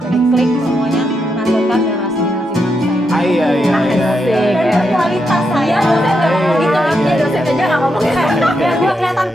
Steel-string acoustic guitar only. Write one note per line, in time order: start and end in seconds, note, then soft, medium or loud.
0.00 0.36 B3 soft
0.00 0.37 D4 soft
0.00 0.36 A4 medium
0.37 0.63 E3 medium
0.37 0.64 B3 medium
0.37 0.65 D4 medium
0.37 0.65 A4 medium
0.64 0.90 A3 medium
0.64 0.91 C#4 medium
0.64 0.91 E4 medium
0.64 0.92 G#4 medium
0.91 1.44 A3 medium
0.91 1.45 C#4 medium
0.91 1.45 E4 medium
0.91 1.46 G#4 medium
1.45 1.70 A3 medium
1.45 1.72 C#4 medium
1.45 1.73 E4 medium
1.45 1.74 G#4 medium
1.72 2.16 A3 medium
1.72 2.17 C#4 medium
1.72 2.16 E4 medium
1.72 2.14 G#4 medium
2.16 2.55 C#4 soft
2.16 2.55 E4 medium
2.16 2.54 G#4 medium
2.54 2.82 B2 medium
2.54 2.79 F#3 medium
2.54 2.81 B3 loud
2.54 2.82 D4 loud
2.54 2.83 F#4 loud
2.81 3.08 F#3 medium
2.81 3.09 B3 medium
2.81 3.09 D4 medium
2.81 3.10 F#4 medium
3.09 3.62 B2 medium
3.09 3.63 F#3 medium
3.09 3.63 B3 medium
3.09 3.65 D4 medium
3.09 3.65 F#4 medium
3.64 3.91 B2 medium
3.64 3.89 F#3 medium
3.64 3.90 B3 loud
3.64 3.91 D4 loud
3.64 3.92 F#4 loud
3.90 4.34 F#3 medium
3.90 4.35 B3 medium
3.90 4.34 D4 medium
3.90 4.33 F#4 medium
4.34 4.72 B3 medium
4.34 4.72 D4 medium
4.34 4.73 F#4 medium
4.72 5.00 B2 loud
4.72 4.98 F#3 medium
4.72 5.00 B3 medium
4.72 5.00 D4 medium
4.72 5.01 F#4 medium
4.99 5.26 E3 medium
4.99 5.27 A3 medium
4.99 5.27 D4 medium
4.99 5.27 A4 medium
5.26 5.80 D3 medium
5.26 5.81 E3 medium
5.26 5.82 A3 loud
5.26 5.82 D4 medium
5.26 5.83 A4 loud
5.81 6.09 D3 medium
5.81 6.07 E3 loud
5.81 6.08 A3 loud
5.81 6.09 D4 medium
5.81 6.10 A4 loud
6.08 6.52 E3 medium
6.08 6.53 A3 medium
6.08 6.52 D4 medium
6.08 6.51 A4 medium
6.52 6.91 A3 medium
6.52 6.91 D4 medium
6.52 6.91 A4 medium
6.91 7.18 D3 medium
6.91 7.17 E3 medium
6.91 7.19 A3 medium
6.91 7.19 D4 loud
6.91 7.20 A4 medium
7.18 7.44 E3 medium
7.18 7.44 B3 medium
7.18 7.45 D4 medium
7.18 7.46 A4 medium
7.45 7.99 E3 medium
7.45 8.00 B3 medium
7.45 8.00 D4 loud
7.45 8.02 A4 loud
8.00 8.27 E3 medium
8.00 8.28 B3 loud
8.00 8.28 D4 loud
8.00 8.29 A4 loud
8.27 8.72 A3 medium
8.27 8.72 C#4 medium
8.27 8.72 E4 medium
8.27 8.70 G#4 medium
8.71 8.90 C#4 medium
8.71 8.90 E4 medium
8.71 8.90 G#4 medium